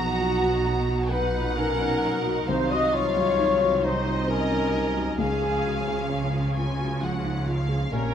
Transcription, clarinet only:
0.00 1.12 B3 medium
1.11 1.59 D#4 medium
1.58 2.21 C#4 medium
2.49 2.73 D#4 medium
2.72 2.95 F#4 medium
2.93 3.86 F4 medium
3.85 4.30 D#4 medium
4.31 5.19 C#4 medium
5.20 6.54 C#4 medium
7.92 8.14 C#4 medium

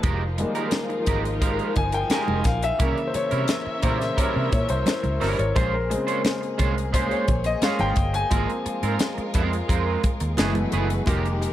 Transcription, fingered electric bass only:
0.04 0.43 F1 medium
1.08 1.60 G#1 medium
1.77 2.03 G1 medium
2.29 2.42 F1 medium
2.45 2.71 A#1 medium
2.80 2.93 C2 loud
3.15 muted fingered electric bass stroke soft
3.32 3.45 C3 medium
3.67 muted fingered electric bass stroke soft
3.84 4.10 A#2 medium
4.36 4.49 C3 medium
4.53 4.66 A#2 medium
4.70 4.83 C2 medium
5.05 5.18 C#2 medium
5.22 5.35 G1 medium
5.39 5.52 G#1 medium
5.56 5.95 A#1 medium
6.60 7.12 C2 medium
7.29 7.55 A#1 medium
7.81 7.93 G#1 medium
7.97 8.23 G1 medium
8.32 8.45 G#1 medium
8.66 muted fingered electric bass stroke soft
8.83 8.96 G#2 medium
9.18 muted fingered electric bass stroke soft
9.35 9.61 F2 medium
9.70 9.96 F2 loud
10.21 10.34 D#2 medium
10.39 10.65 F#1 medium
10.73 10.99 F#1 medium
11.07 11.46 F1 medium

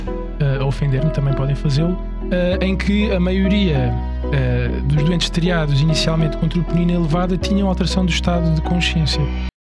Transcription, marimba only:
0.07 0.93 G#3 medium
0.07 0.93 B3 medium
0.07 0.93 E4 medium
0.07 0.93 F#4 loud
0.99 1.27 G#3 medium
0.99 1.27 B3 medium
0.99 1.27 E4 medium
0.99 1.28 F#4 medium
1.29 1.73 G#3 medium
1.29 1.74 B3 medium
1.29 1.74 E4 medium
1.29 1.74 F#4 loud
1.78 2.18 G#3 medium
1.78 2.18 B3 medium
1.78 2.18 E4 medium
1.78 2.18 F#4 medium
2.21 2.50 G#3 medium
2.21 2.50 B3 medium
2.21 2.50 E4 medium
2.21 2.50 F#4 medium
2.52 3.37 F#3 medium
2.52 3.38 B3 medium
2.52 3.38 D#4 medium
2.52 3.38 F#4 loud
3.44 3.72 F#3 medium
3.44 3.72 B3 medium
3.44 3.72 D#4 medium
3.44 3.72 F#4 medium
3.75 4.19 F#3 medium
3.75 4.19 B3 medium
3.75 4.19 D#4 medium
3.75 4.19 F#4 loud
4.23 4.44 F#3 medium
4.23 4.44 B3 medium
4.23 4.44 D#4 medium
4.23 4.44 F#4 medium
4.66 4.90 F#3 medium
4.66 4.90 B3 medium
4.66 4.90 D#4 medium
4.66 4.90 F#4 medium
4.97 5.82 G#3 medium
4.97 5.83 B3 medium
4.97 5.83 E4 medium
4.97 5.83 F#4 loud
5.88 6.17 G#3 medium
5.88 6.17 B3 medium
5.88 6.17 E4 medium
5.88 6.17 F#4 medium
6.19 6.63 G#3 medium
6.19 6.63 B3 medium
6.19 6.63 E4 medium
6.19 6.64 F#4 loud
6.67 7.08 G#3 medium
6.67 7.08 B3 medium
6.67 7.08 E4 medium
6.67 7.08 F#4 medium
7.10 7.39 G#3 medium
7.10 7.39 B3 medium
7.10 7.40 E4 medium
7.10 7.40 F#4 medium
7.41 8.27 F#3 medium
7.41 8.27 B3 medium
7.41 8.27 D#4 medium
7.41 8.27 F#4 loud
8.34 8.62 F#3 medium
8.34 8.62 B3 medium
8.34 8.62 D#4 medium
8.34 8.62 F#4 medium
8.64 9.08 F#3 medium
8.64 9.08 B3 medium
8.64 9.08 D#4 medium
8.64 9.09 F#4 loud
9.13 9.34 F#3 medium
9.13 9.34 B3 medium
9.13 9.34 D#4 medium
9.13 9.34 F#4 medium

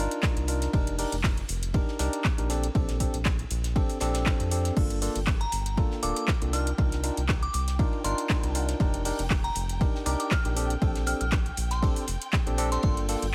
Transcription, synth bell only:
5.41 5.58 A#5 medium
6.03 6.12 D6 medium
6.16 6.24 D6 medium
6.53 6.72 F6 medium
7.43 7.50 D6 medium
7.54 7.63 D6 medium
8.04 8.55 C6 medium
9.44 9.62 A#5 medium
10.06 10.15 D6 medium
10.20 10.27 D6 medium
10.31 10.50 F6 medium
11.07 11.16 F6 medium
11.21 11.28 F6 medium
11.71 12.22 C6 medium
12.72 12.79 C6 medium
12.83 12.92 C6 medium

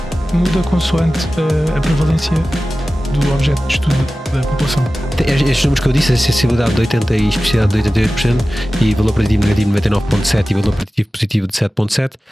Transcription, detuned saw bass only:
0.00 0.11 F1 loud
0.12 0.28 F1 loud
0.29 0.62 F1 loud
0.64 0.97 C2 loud
0.98 1.31 C2 loud
1.67 2.00 F1 loud
2.02 2.35 C2 loud
2.36 2.69 G#1 loud
2.71 2.86 F1 loud
2.88 3.04 F1 loud
3.05 3.38 F1 loud
3.40 3.73 C2 loud
3.74 4.07 C2 loud
4.43 4.76 F1 loud
4.95 5.28 F1 loud
5.29 5.62 F1 loud
5.64 5.79 F1 loud
5.81 6.14 F1 loud
6.15 6.48 C2 loud
6.50 6.83 C2 loud
7.19 7.52 F1 loud
7.53 7.86 C2 loud
7.88 8.21 G#1 loud
8.22 8.38 F1 loud
8.40 8.55 F1 loud
8.57 8.90 F1 loud
8.91 9.24 C2 loud
9.26 9.59 C2 loud
9.95 10.28 F1 medium
10.29 10.45 C2 loud
10.64 10.85 F1 loud

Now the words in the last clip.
muda consoante eh, a prevalência do objeto de estudo da população. Te- Estes números que eu disse, a sensibilidade de 80% e especificidade de 88%, e valor preditivo negativo de 99,7% e valor preditivo positivo de 7,7%,